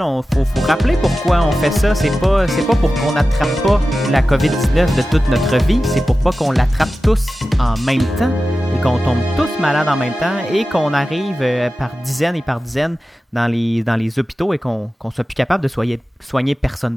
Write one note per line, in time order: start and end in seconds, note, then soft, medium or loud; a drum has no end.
0.32 0.40 F2 loud
0.32 2.22 F4 medium
0.32 2.22 D#5 medium
0.32 2.22 G#5 medium
0.32 kick loud
0.32 closed hi-hat medium
0.32 shaker medium
0.46 shaker soft
0.55 0.64 F1 loud
0.55 0.77 G#3 medium
0.55 0.77 D#4 medium
0.55 0.77 F4 medium
0.55 0.77 C5 loud
0.55 open hi-hat loud
0.68 0.80 D#4 loud
0.68 0.80 F4 loud
0.68 0.80 G#4 loud
0.68 0.80 C5 loud
0.68 closed hi-hat medium
0.68 shaker medium
0.79 0.96 F2 loud
0.79 1.03 G#3 medium
0.79 1.03 D#4 medium
0.79 1.03 F4 medium
0.79 1.03 C5 medium
0.79 kick loud
0.79 snare loud
0.79 closed hi-hat medium
0.79 shaker medium
0.92 1.04 D#4 medium
0.92 1.04 F4 medium
0.92 1.04 G#4 medium
0.92 1.04 C5 medium
0.92 shaker soft
1.04 1.12 F1 loud
1.04 open hi-hat medium
1.17 muted clean electric guitar stroke soft
1.17 closed hi-hat medium
1.17 shaker medium
1.27 1.36 F2 loud
1.27 1.39 G#3 medium
1.27 1.39 D#4 medium
1.27 1.39 F4 medium
1.27 1.39 D5 loud
1.27 kick loud
1.27 closed hi-hat medium
1.27 shaker medium
1.41 1.50 G#3 medium
1.41 1.50 D#4 medium
1.41 1.50 F4 medium
1.41 1.51 D5 loud
1.41 closed hi-hat soft
1.41 shaker soft
1.51 1.60 F1 medium
1.51 1.97 G#3 medium
1.51 1.70 D#4 loud
1.51 1.97 D#4 medium
1.51 1.70 F4 loud
1.51 1.97 F4 medium
1.51 1.71 G#4 loud
1.51 1.71 C5 loud
1.51 1.98 D#5 medium
1.51 open hi-hat loud
1.51 high woodblock medium
1.65 closed hi-hat medium
1.65 high woodblock medium
1.65 shaker medium
1.76 1.84 F2 loud
1.76 kick loud
1.76 snare loud
1.76 closed hi-hat medium
1.76 shaker medium
1.88 2.00 D#4 medium
1.88 2.00 F4 medium
1.88 2.00 G#4 medium
1.88 2.00 C5 loud
1.88 shaker soft
1.99 2.16 F1 medium
1.99 2.15 G#3 medium
1.99 2.15 D#4 medium
1.99 2.15 F4 medium
1.99 2.15 C5 loud
1.99 open hi-hat medium
2.12 muted clean electric guitar stroke soft
2.12 closed hi-hat medium
2.12 high woodblock medium
2.12 shaker medium
2.24 2.32 C2 loud
2.24 4.14 A#5 medium
2.24 4.14 D6 medium
2.24 kick loud
2.24 closed hi-hat medium
2.24 shaker medium
2.38 shaker soft
2.48 2.56 C3 loud
2.48 2.69 A#3 loud
2.48 2.69 D4 medium
2.48 2.69 D#4 medium
2.48 2.69 C5 loud
2.48 open hi-hat loud
2.60 2.72 D4 loud
2.60 2.72 D#4 loud
2.60 2.72 A#4 loud
2.60 2.72 C5 loud
2.60 muted slap bass stroke soft
2.60 snare soft
2.60 closed hi-hat medium
2.60 shaker medium
2.72 2.88 C2 loud
2.72 3.17 D#3 loud
2.72 3.17 A#3 loud
2.72 3.18 D5 loud
2.72 kick loud
2.72 snare loud
2.72 closed hi-hat medium
2.72 shaker medium
2.84 2.96 D4 medium
2.84 2.96 D#4 medium
2.84 2.96 A#4 medium
2.84 2.96 C5 medium
2.84 shaker soft
2.96 3.04 C3 loud
2.96 open hi-hat medium
3.08 muted clean electric guitar stroke soft
3.08 closed hi-hat medium
3.08 shaker medium
3.19 3.28 C2 loud
3.19 3.54 D#3 medium
3.19 3.54 A#3 medium
3.19 3.54 C5 medium
3.19 3.54 D5 medium
3.19 kick loud
3.19 closed hi-hat medium
3.19 shaker medium
3.33 closed hi-hat soft
3.33 shaker soft
3.43 3.52 C3 medium
3.43 3.62 D4 loud
3.43 3.62 D#4 loud
3.43 3.63 A#4 loud
3.43 3.63 D#5 loud
3.43 open hi-hat loud
3.43 high woodblock medium
3.56 3.78 A#3 medium
3.56 3.78 D4 medium
3.56 3.78 D#4 medium
3.56 3.78 C5 medium
3.56 muted slap bass stroke soft
3.56 closed hi-hat medium
3.56 high woodblock medium
3.56 shaker medium
3.68 3.76 C2 loud
3.68 kick loud
3.68 snare loud
3.68 closed hi-hat medium
3.68 shaker medium
3.80 3.89 A#3 medium
3.80 3.92 D4 medium
3.80 3.89 D4 medium
3.80 3.92 D#4 medium
3.80 3.89 D#4 medium
3.80 3.92 A#4 medium
3.80 3.92 C5 loud
3.80 3.89 D5 medium
3.80 shaker soft
3.91 4.08 C3 medium
3.91 4.37 G#3 medium
3.91 4.37 D#4 medium
3.91 4.37 F4 medium
3.91 4.37 C5 medium
3.91 open hi-hat medium
4.04 muted clean electric guitar stroke soft
4.04 closed hi-hat medium
4.04 high woodblock medium
4.04 shaker medium
4.16 4.24 F2 loud
4.16 6.06 D#4 medium
4.16 6.06 F4 medium
4.16 6.06 G#5 medium
4.16 kick loud
4.16 closed hi-hat medium
4.16 shaker soft
4.16 shaker medium
4.29 high conga loud
4.29 shaker soft
4.39 4.48 F1 loud
4.39 4.61 G#3 medium
4.39 4.61 D#4 medium
4.39 4.61 F4 medium
4.39 4.62 C5 loud
4.39 open hi-hat loud
4.39 shaker medium
4.52 4.64 D#4 loud
4.52 4.64 F4 loud
4.52 4.64 G#4 loud
4.52 4.64 C5 loud
4.52 closed hi-hat soft
4.52 shaker medium
4.63 4.80 F2 loud
4.63 4.87 G#3 medium
4.63 4.87 D#4 medium
4.63 4.87 F4 medium
4.63 4.87 C5 loud
4.63 kick loud
4.63 snare loud
4.63 closed hi-hat medium
4.63 shaker soft
4.63 shaker medium
4.76 4.88 D#4 medium
4.76 4.88 F4 medium
4.76 4.88 G#4 medium
4.76 4.88 A#4 medium
4.76 shaker soft
4.87 4.96 F1 loud
4.87 open hi-hat loud
4.87 high conga medium
4.87 low conga medium
4.87 shaker medium
5.00 muted clean electric guitar stroke soft
5.00 closed hi-hat medium
5.00 shaker medium
5.12 5.20 F2 loud
5.12 5.23 G#3 medium
5.12 5.23 D#4 medium
5.12 5.23 F4 medium
5.12 5.23 D5 loud
5.12 kick loud
5.12 closed hi-hat medium
5.12 shaker soft
5.12 shaker medium
5.25 5.34 G#3 medium
5.25 5.34 D#4 medium
5.25 5.34 F4 medium
5.25 5.34 D5 loud
5.25 closed hi-hat soft
5.25 shaker soft
5.35 5.44 F1 medium
5.35 5.81 G#3 medium
5.35 5.54 D#4 loud
5.35 5.81 D#4 medium
5.35 5.54 F4 loud
5.35 5.81 F4 medium
5.35 5.55 G#4 loud
5.35 5.55 D5 loud
5.35 open hi-hat loud
5.35 high woodblock medium
5.35 shaker loud
5.49 muted slap bass stroke soft
5.49 closed hi-hat medium
5.49 high conga medium
5.49 high woodblock medium
5.49 shaker medium
5.60 5.68 F2 loud
5.60 kick loud
5.60 snare loud
5.60 closed hi-hat medium
5.60 shaker soft
5.60 shaker medium
5.72 5.84 D#4 loud
5.72 5.84 F4 medium
5.72 5.84 G#4 medium
5.72 5.84 C5 loud
5.72 shaker soft
5.84 6.00 F1 medium
5.84 5.99 G#3 medium
5.84 5.99 D#4 medium
5.84 5.99 F4 medium
5.84 5.99 C5 loud
5.84 open hi-hat loud
5.84 shaker medium
5.96 muted clean electric guitar stroke soft
5.96 closed hi-hat medium
5.96 high woodblock medium
5.96 shaker medium
6.08 kick loud
6.08 closed hi-hat medium
6.08 shaker soft
6.08 shaker medium
6.20 high conga loud
6.20 shaker soft
6.31 open hi-hat loud
6.31 shaker medium
6.45 snare soft
6.45 closed hi-hat soft
6.45 shaker medium
6.56 kick loud
6.56 snare loud
6.56 closed hi-hat medium
6.56 shaker medium
6.56 shaker soft
6.70 shaker soft
6.80 open hi-hat loud
6.80 high conga medium
6.80 low conga loud
6.80 shaker medium
6.93 closed hi-hat medium
6.93 shaker medium
7.04 kick loud
7.04 closed hi-hat medium
7.04 shaker soft
7.04 shaker medium
7.17 closed hi-hat soft
7.17 shaker soft
7.28 open hi-hat loud
7.28 high woodblock medium
7.28 shaker medium
7.41 closed hi-hat medium
7.41 high conga loud
7.41 high woodblock medium
7.41 shaker medium
7.52 kick loud
7.52 snare loud
7.52 closed hi-hat medium
7.52 shaker medium
7.52 shaker soft
7.66 shaker soft
7.76 open hi-hat loud
7.76 shaker medium
7.89 closed hi-hat medium
7.89 high woodblock medium
7.89 shaker medium
7.97 9.40 F2 loud
7.97 12.38 G#3 medium
7.97 12.37 D#4 medium
7.97 12.39 D#4 medium
7.97 12.40 F4 medium
7.97 12.40 D#5 medium
7.97 12.40 G#5 medium
7.97 snare loud
7.97 floor tom loud
7.97 open hi-hat medium
8.01 12.43 G#4 loud
8.01 12.41 C5 medium